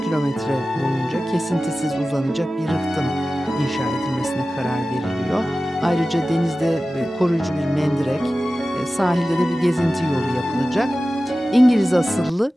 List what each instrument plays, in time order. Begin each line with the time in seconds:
Already playing: grand piano A2 E3 A3 C#4 C#5, cello C#4, violin section B5
0.35 grand piano A2, cello F#4, violin section A5
0.75 grand piano E3
1.14 grand piano A3, cello E4
1.52 grand piano C#4, cello D#4, violin section F#5
1.90 cello C#4, grand piano C#5, violin section E5
2.28 grand piano A3, cello E4
2.67 grand piano F#2, cello D#4, violin section F#5
3.06 grand piano C#3, cello C#4
3.47 grand piano A3, cello D#4, violin section B5
3.85 grand piano C#4
4.24 cello C#4, grand piano C#5, violin section A5
4.64 grand piano A3
5.03 grand piano F#2, cello F#4, violin section F#5
5.44 grand piano C#3
5.81 grand piano A3, cello B4
6.22 grand piano C#4, cello A4
6.61 cello G#4, grand piano C#5, violin section E5
7.01 grand piano A3, cello F#4
7.39 grand piano F#2, cello D#4, violin section D#5
7.80 grand piano C#3
8.20 grand piano B3, cello G#4, violin section C#6
8.59 grand piano C#4, cello F#4
8.98 grand piano C#5, violin section B5
9.38 grand piano B3
9.75 grand piano F#2, violin section A5
10.15 grand piano C#3
10.52 grand piano B3, cello C#4
10.91 grand piano C#4, violin section G#5
11.29 cello D#4, grand piano C#5, violin section F#5
11.68 grand piano B3, cello C#4
12.06 grand piano G#2, cello B3, violin section E5